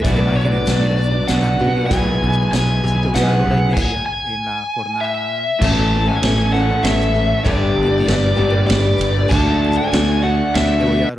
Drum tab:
CC |------|------|x-----|x-----|
RD |------|------|------|--x-x-|
HH |x-x-x-|x-x-x-|------|------|
SD |--o-o-|--o-o-|------|--o-o-|
BD |o-----|o-----|o-----|o-----|

CC |------|x-----|
RD |x-x-xx|--x-x-|
HH |------|------|
SD |--o-o-|--o-o-|
BD |o-----|o-----|